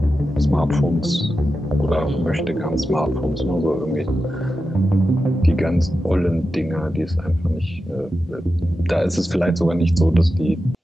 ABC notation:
X:1
M:4/4
L:1/16
Q:1/4=89
K:Dphr
V:1 name="Synth arpeggio sound" clef=bass
D,, D, D,, D,, D,, F,, F, A,, D,, D, D,, D,, D,, F,, F, A,, | C,, C, C,, C,, C,, =E,, =E, G,, C,, C, C, E, G,, G,, C, C, | [K:Fm] F,, F, F,, F,, F,, A,, A, C, F,, F, F,, F,, F,, A,, A, C, | F,, F, F,, F,, F,, A,, A, C, F,, F, F,, F,, F,, A,, A, C, |]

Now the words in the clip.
Smartphones oder mhm. möchte gern Smartphones, ne? so irgendwie die ganz ollen Dinger, die es einfach nicht, äh, da ist es vielleicht sogar nicht so, dass die